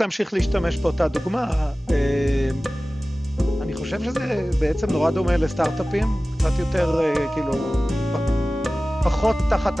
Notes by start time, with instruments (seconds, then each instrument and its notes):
0.38 upright bass C2, upright piano A#3 D4 D#4 G4, kick, ride
0.77 ride
1.14 upright bass A#1, cross-stick, hi-hat pedal, ride
1.52 kick, ride
1.88 upright bass A1, upright piano B3 C#4 E4 G4, kick, ride
2.27 kick, ride
2.50 cross-stick, ride
2.64 upright bass C#2, cross-stick, hi-hat pedal, ride
3.02 ride
3.24 ride
3.38 upright bass D2, upright piano C4 E4 F4 G4, kick, ride
3.47 upright piano G#4
3.77 ride
4.15 upright bass C2, upright piano C5, cross-stick, hi-hat pedal, ride
4.37 upright piano A#4
4.52 kick, ride
4.74 upright piano G#4
4.88 upright bass G1, upright piano B3 D4 F4 G4, ride
5.27 kick, ride
5.50 cross-stick, ride
5.64 upright bass B1, upright piano F5, cross-stick, hi-hat pedal, ride
5.87 upright piano G5
6.01 upright piano B5, kick, ride
6.25 ride
6.40 upright bass C2, tenor saxophone C4, kick, crash, ride
6.77 tenor saxophone D#4, cross-stick, ride
7.00 muted upright bass stroke
7.15 upright bass A#1, cross-stick, hi-hat pedal, ride
7.52 upright bass G1, upright piano B2 G3 C#4 D#4, tenor saxophone A#3, cross-stick, ride
7.60 upright piano E4
7.74 kick, ride
7.89 upright bass A1, tenor saxophone C#4, ride
8.27 upright piano G3 B3 C#4 E4, kick, cross-stick, ride
8.49 muted upright bass stroke
8.64 upright bass C#2, tenor saxophone D#4, cross-stick, hi-hat pedal, ride
9.01 tenor saxophone D4, kick, ride
9.25 ride
9.39 upright bass D2, kick, ride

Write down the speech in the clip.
להמשיך להשתמש באותה דוגמה. אמ, אני חושב שזה בעצם נורא דומה לסטארט-אפים, קצת יותר אה, כאילו, פחות תחת